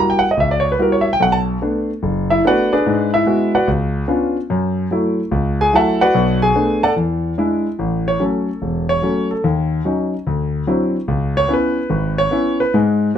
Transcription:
grand piano
Already playing: G3 A#3 E4 F#4
0.00 A#5
0.10 G5
0.19 F#5
0.31 D#5
0.37 C#2 E5
0.51 D5
0.60 C#5
0.72 B4
0.79 G3 A#3 E4 F#4 A#4
0.92 C#5
1.01 E5
1.13 G5
1.20 B1 F#5
1.32 A5
1.62 A3 B3 D4
2.03 F#1
2.30 E4 E5
2.45 A3 B3 D4 F#4 B4 D5 F#5
2.73 D4 G#4 B4 D5
2.86 G#2 G#3
3.14 E4 E5
3.26 G#3 B3 F#4
3.55 F#4 B4 D5 F#5
3.68 C#2
4.08 B3 C#4 D4 F4
4.50 F#2
4.91 F#3 A3 E4
5.31 C#2
5.61 G#4 G#5
5.73 F#3 A3 E4 A4 E5 F#5 A5
6.01 F#4 B4 D5 F#5
6.14 B1 B2
6.42 G#4 G#5
6.55 A3 B3 D4
6.83 A4 D5 F#5 A5
6.96 E2
7.38 G#3 D4 E4
7.79 A1
8.08 C#5
8.20 F#3 A3 C#4
8.24 A4
8.62 E1
8.89 C#5
9.02 F#3 A3 C#4
9.31 A4
9.44 D#2
9.85 F#3 C#4 D#4
10.27 D2
10.67 F#3 C4 D4 E4
11.08 C#2
11.37 C#5
11.48 B3 C#4 E4
11.54 B4
11.90 G#1
12.18 C#5
12.31 B3 C#4 E4
12.60 B4
12.74 G#2 G#3

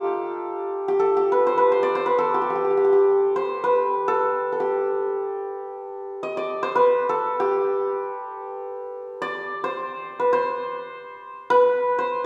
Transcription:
santur
Already playing: D#4 F4 G4 A4
0.88 G4
0.99 A4
1.17 G4
1.32 B4
1.47 C5
1.58 B4
1.72 C5
1.83 D5
1.95 C5
2.06 B4
2.18 A4
2.34 G4
2.42 G4
2.50 G4
2.56 G4
2.64 G4
2.70 G4
2.77 G4
2.84 G4
2.93 G4
3.36 C5
3.64 B4
4.08 A4
4.52 A4
4.60 G4
6.23 D#5
6.37 D5
6.63 C5
6.75 B4
7.09 A4
7.40 G4
9.22 D5
9.64 C5
10.20 B4
10.33 C5
11.50 B4
11.99 C5

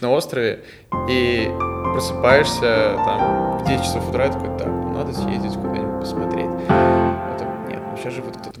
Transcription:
grand piano
0.92 F1 F2 C6
1.38 C4 A4
1.60 D6
1.84 F3 C4 A4 C6
2.29 A#1 A#2 A#5
2.75 D4 A#4
2.97 A5
3.19 C2 C3 E3 C4 A#4 G5
3.66 F1 F2 F5
4.15 C4 A4
4.66 F3 C4 A4
5.15 C1 C2
5.64 C4 A4
6.16 F3 C4 A4
6.69 F2 C3 A3 C4 F4 A4

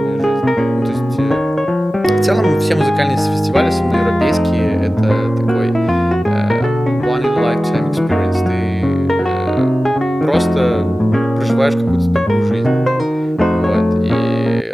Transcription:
hollow-body jazz guitar
Already playing: C#3 G#3 C#4 F4 A#4
0.19 C#3
0.24 G#4
0.43 C3
0.47 A#4
0.57 A#2 A#3 C#4 G#4
0.82 G#4
0.94 B2
1.18 C#3
1.30 D#3 C#5
1.57 C#5
1.68 F3
1.94 G3
2.04 G#2 D#3 B3 F#4
2.44 D#3 A#4
2.80 D#3 G#4
3.17 D#3
3.55 F2 G#3 C4 F4 G4
3.92 G#3 F4
4.21 D#4
4.30 F2 A3 C4
4.58 C4
4.71 F#2
4.97 A2
5.09 A#2 A#3 C#4 C5
5.48 A#3 F#4
5.75 E4
5.88 F2 F4
6.11 F#4
6.25 G#2 G#4
6.50 A#2 A#4
6.60 B2 D3 F#4 A4
6.86 C#4
7.00 D3 F#4
7.24 G#4
7.36 E3 G#3 F#4
7.64 F#4
7.75 D3
7.97 E3
8.09 F#2 F#3 A#3 D#4 F#4
8.35 F#4
8.46 F#3
8.83 C#3
9.10 A#4
9.19 F#3
9.26 F#4
9.47 D#4
9.57 C3
9.85 G#4
9.96 C#3
10.01 F#4
10.21 D#3
10.34 F2 F3 A3 D#4 F#4
10.60 F#4
10.73 F#2
11.00 A2
11.12 A#2 A#3 C#4 G#4 C#5
11.50 A#3
11.87 F2
12.16 C#5
12.27 G#2 A#4
12.51 A#2
12.65 C3 D#3 D#4 F#4
12.86 C5
13.00 D#3 A#4
13.39 F2 A3 D#4 F#4 C5
13.64 C#5
13.74 A3
14.10 A#2 A#3 C#4 G#4 C#5
14.46 A#3

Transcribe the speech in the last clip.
моей жизни. Ну, то есть, э, в целом, все музыкальные фестивали, особенно европейские, это такой one in a lifetime experience. Ты просто проживаешь какую-то другую жизнь. Вот. И